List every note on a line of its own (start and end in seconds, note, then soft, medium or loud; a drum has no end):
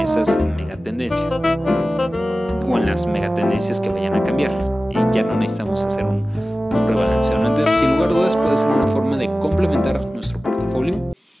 0.04 0.39 D2 medium
0.04 0.27 D#4 loud
0.26 0.38 G3 medium
0.26 0.39 A3 medium
0.26 0.35 A3 medium
0.26 0.39 C4 medium
0.26 0.39 D#4 medium
0.26 0.39 F4 loud
0.39 0.73 D#2 loud
0.74 1.08 F2 medium
0.74 2.17 E3 medium
1.09 1.43 A#1 medium
1.09 1.30 D4 medium
1.31 1.37 C4 medium
1.44 1.78 C2 medium
1.44 1.54 E4 loud
1.65 1.78 G3 medium
1.65 1.78 A3 medium
1.65 1.79 C4 medium
1.65 1.98 D4 medium
1.65 1.79 E4 medium
1.65 1.79 F4 medium
1.79 2.13 D2 medium
1.99 2.05 C4 medium
2.12 2.48 E2 medium
2.12 2.87 F#3 medium
2.12 2.67 A#3 medium
2.49 2.83 D2 medium
2.72 2.83 F3 medium
2.72 2.83 A#3 medium
2.72 2.84 C#4 medium
2.72 2.84 D#4 medium
2.72 2.84 G4 medium
2.84 3.18 D#2 medium
2.84 3.56 F3 loud
3.20 3.54 G2 medium
3.41 3.53 F3 medium
3.41 3.54 A3 medium
3.41 3.54 C4 medium
3.41 3.54 E4 medium
3.41 3.54 G4 medium
3.54 3.89 A2 medium
3.54 4.94 G3 medium
3.89 4.24 F2 medium
4.11 4.57 F3 medium
4.11 4.57 A3 medium
4.11 4.58 C4 medium
4.11 4.58 E4 medium
4.11 4.58 G4 medium
4.24 4.59 D2 medium
4.59 4.94 C2 medium
4.95 5.16 B1 medium
4.95 5.29 F3 medium
4.95 5.37 A3 medium
4.95 5.29 A3 medium
4.95 5.29 B3 medium
4.95 5.29 D4 medium
4.95 5.29 A4 medium
5.18 muted upright bass stroke soft
5.31 5.65 A1 medium
5.31 5.50 F3 medium
5.31 5.51 A3 medium
5.31 5.51 B3 soft
5.31 5.51 D4 soft
5.31 5.51 A4 medium
5.65 6.00 E1 medium
5.65 6.18 G3 medium
6.01 6.34 G#1 medium
6.35 6.69 A1 medium
6.35 7.73 A3 medium
6.71 7.05 A#1 loud
6.71 6.91 G3 medium
6.71 6.91 A3 soft
6.71 6.91 C4 medium
6.71 6.93 D4 medium
6.71 6.91 E4 soft
6.71 6.91 G4 medium
6.96 7.46 C4 medium
7.06 7.40 C2 medium
7.41 7.75 A1 medium
7.41 7.65 D4 loud
7.66 8.02 E4 loud
7.75 8.10 C2 medium
7.75 9.18 A3 loud
8.00 8.12 D4 medium
8.11 8.45 D2 loud
8.11 8.33 C4 medium
8.34 9.00 D4 medium
8.46 8.80 A2 medium
8.69 8.81 A#3 medium
8.69 8.81 C4 medium
8.69 8.81 D4 medium
8.69 8.81 E4 medium
8.69 8.81 G4 medium
8.82 9.16 G2 medium
9.16 9.51 F2 medium
9.16 10.32 G3 medium
9.51 9.86 E2 medium
9.74 9.86 A3 medium
9.74 9.86 C4 medium
9.74 9.86 E4 medium
9.74 9.86 F4 medium
9.74 9.87 G4 medium
9.87 10.08 C2 medium
10.09 muted upright bass stroke soft
10.23 10.43 A#1 medium
10.44 10.90 A3 medium
10.44 10.90 C4 medium
10.44 10.90 E4 medium
10.44 10.91 F4 medium
10.44 10.91 G4 medium
10.44 muted upright bass stroke soft
10.58 10.92 A1 medium
10.58 11.13 F3 medium
10.93 11.13 C2 medium